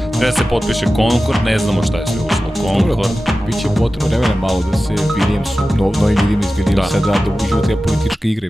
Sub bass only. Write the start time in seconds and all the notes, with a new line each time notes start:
0.13 G#1
0.62 G#1
1.10 D#2
1.58 G#1
2.07 G#1
2.55 G#1
3.04 F#1
3.52 G#1
4.00 C#2
4.49 C#2
4.97 G#1
5.46 C#2
5.94 C#2
6.42 C#2
6.91 G#1
7.39 C#2
7.87 C#2